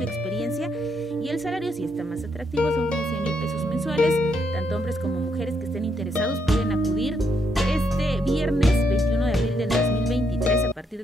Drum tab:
HH |------|------|------|xxxxxx|
SD |------|------|------|---r--|
BD |------|------|------|o-----|

HH |xxxxxx|
SD |---r--|
BD |o-o---|